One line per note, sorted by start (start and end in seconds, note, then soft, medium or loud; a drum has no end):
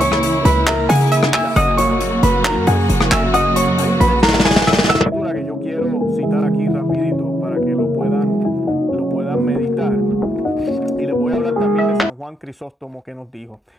0.00 0.41 C#2 loud
0.00 1.52 C#3 medium
0.00 1.53 E3 medium
0.00 5.08 A#3 medium
0.00 1.53 E4 medium
0.00 0.43 C#5 medium
0.00 0.63 G#5 loud
0.00 0.42 C#6 medium
0.00 closed hi-hat medium
0.12 cross-stick medium
0.23 closed hi-hat medium
0.45 0.88 C#2 loud
0.45 0.63 B4 medium
0.45 0.62 B5 medium
0.45 closed hi-hat medium
0.67 0.85 A#4 medium
0.67 0.88 E5 medium
0.67 0.84 A#5 medium
0.67 clap loud
0.67 closed hi-hat medium
0.89 1.32 C#3 loud
0.89 1.31 G#4 medium
0.89 1.11 F#5 medium
0.89 1.31 G#5 medium
0.89 closed hi-hat medium
0.95 closed hi-hat medium
1.01 closed hi-hat medium
1.06 closed hi-hat soft
1.12 1.33 E5 medium
1.12 closed hi-hat medium
1.23 cross-stick loud
1.34 1.51 E5 medium
1.34 1.55 G#5 loud
1.34 1.51 E6 medium
1.34 clap medium
1.34 open hi-hat medium
1.56 2.20 F#1 loud
1.56 5.08 C#3 medium
1.56 5.08 F#3 medium
1.56 5.08 F#4 medium
1.56 1.74 D#5 medium
1.56 2.41 F#5 loud
1.56 1.73 D#6 loud
1.56 closed hi-hat medium
1.77 2.20 C#5 medium
1.77 2.20 C#6 medium
1.77 closed hi-hat medium
2.00 closed hi-hat medium
2.23 2.58 F#1 loud
2.23 2.40 B4 medium
2.23 2.40 B5 medium
2.23 closed hi-hat medium
2.45 2.63 A#4 medium
2.45 2.66 A#5 medium
2.45 2.62 A#5 loud
2.45 clap loud
2.45 closed hi-hat medium
2.56 2.67 F#2 loud
2.67 2.89 F#2 loud
2.67 3.09 G#4 medium
2.67 3.09 F#5 medium
2.67 3.09 G#5 medium
2.67 closed hi-hat medium
2.89 3.11 F#1 loud
2.89 closed hi-hat medium
3.01 cross-stick loud
3.11 3.69 F#1 loud
3.11 3.29 E5 medium
3.11 3.33 G#5 medium
3.11 3.29 E6 medium
3.11 clap medium
3.11 closed hi-hat medium
3.34 3.51 D#5 medium
3.34 4.63 F#5 loud
3.34 3.51 D#6 loud
3.34 closed hi-hat medium
3.56 3.98 C#5 medium
3.56 3.98 C#6 medium
3.56 closed hi-hat medium
3.67 3.99 F#2 loud
3.78 closed hi-hat medium
4.00 5.08 A#1 loud
4.00 4.18 B4 medium
4.00 4.17 B5 medium
4.00 closed hi-hat medium
4.23 4.40 A#4 medium
4.23 4.40 A#5 loud
4.23 snare medium
4.28 snare medium
4.34 snare medium
4.39 snare medium
4.45 4.87 G#4 medium
4.45 4.87 G#5 medium
4.45 snare medium
4.51 snare medium
4.56 snare medium
4.62 snare medium
4.67 4.88 E5 medium
4.67 snare medium
4.73 snare medium
4.78 snare loud
4.84 snare medium
4.89 5.07 E5 medium
4.89 5.11 F#5 medium
4.89 5.06 E6 medium
4.89 snare loud
4.95 snare medium
5.01 snare loud
5.06 snare loud
5.12 12.10 C#3 medium
5.12 8.64 E3 medium
5.12 6.88 G#3 medium
5.12 8.64 E4 medium
5.12 5.29 E4 medium
5.12 5.29 E5 loud
5.12 5.97 E5 loud
5.12 closed hi-hat medium
5.34 5.76 C#4 medium
5.34 5.76 C#5 medium
5.34 closed hi-hat medium
5.56 closed hi-hat medium
5.78 5.96 B3 medium
5.78 5.95 B4 medium
5.78 closed hi-hat medium
6.01 6.18 A#3 medium
6.01 6.18 A#4 medium
6.01 6.22 G#5 loud
6.01 closed hi-hat medium
6.22 6.65 G#3 medium
6.22 6.64 G#4 medium
6.22 6.65 E5 medium
6.22 closed hi-hat medium
6.45 closed hi-hat medium
6.67 6.85 E4 medium
6.67 6.84 E5 medium
6.67 6.88 F#5 medium
6.67 closed hi-hat medium
6.89 12.10 F#3 medium
6.89 7.07 E4 medium
6.89 7.06 E5 loud
6.89 7.74 G#5 loud
6.89 closed hi-hat medium
7.12 7.54 C#4 medium
7.12 7.53 C#5 medium
7.12 closed hi-hat medium
7.34 closed hi-hat medium
7.56 7.74 B3 medium
7.56 7.73 B4 medium
7.56 closed hi-hat medium
7.78 7.96 A#3 medium
7.78 7.95 A#4 medium
7.78 7.99 E5 medium
7.78 closed hi-hat medium
8.00 8.43 G#3 medium
8.00 8.42 G#4 medium
8.00 8.22 F#5 medium
8.00 closed hi-hat medium
8.23 8.44 E5 medium
8.23 closed hi-hat medium
8.45 8.62 E4 medium
8.45 8.62 E5 medium
8.45 8.66 G#5 medium
8.45 closed hi-hat medium
8.67 12.10 A#3 medium
8.67 8.85 D#4 medium
8.67 12.10 F#4 medium
8.67 8.84 D#5 loud
8.67 9.52 F#5 loud
8.67 closed hi-hat medium
8.89 9.31 C#4 medium
8.89 9.31 C#5 medium
8.89 closed hi-hat medium
9.12 closed hi-hat medium
9.34 9.52 B3 medium
9.34 9.51 B4 medium
9.34 closed hi-hat medium
9.56 9.74 A#3 medium
9.56 9.73 A#4 medium
9.56 9.77 A#5 medium
9.56 clap loud
9.56 closed hi-hat medium
9.78 10.20 G#3 medium
9.78 10.20 G#4 medium
9.78 10.20 F#5 medium
9.78 closed hi-hat medium
10.00 closed hi-hat medium
10.22 10.41 E4 medium
10.22 10.40 E5 medium
10.22 10.44 G#5 medium
10.22 clap medium
10.22 closed hi-hat medium
10.45 10.62 D#4 medium
10.45 10.62 D#5 loud
10.45 11.74 F#5 loud
10.45 closed hi-hat medium
10.67 11.09 C#4 medium
10.67 11.09 C#5 medium
10.67 closed hi-hat medium
10.89 closed hi-hat medium
11.12 11.29 B3 medium
11.12 11.29 B4 medium
11.12 closed hi-hat medium
11.34 11.51 A#3 medium
11.34 11.51 A#4 medium
11.34 clap loud
11.34 closed hi-hat medium
11.56 11.98 G#3 medium
11.56 11.98 G#4 medium
11.56 closed hi-hat medium
11.78 11.99 E5 medium
11.78 closed hi-hat medium
12.00 12.10 E4 medium
12.00 12.10 E5 medium
12.00 12.10 F#5 medium
12.00 clap medium
12.00 closed hi-hat medium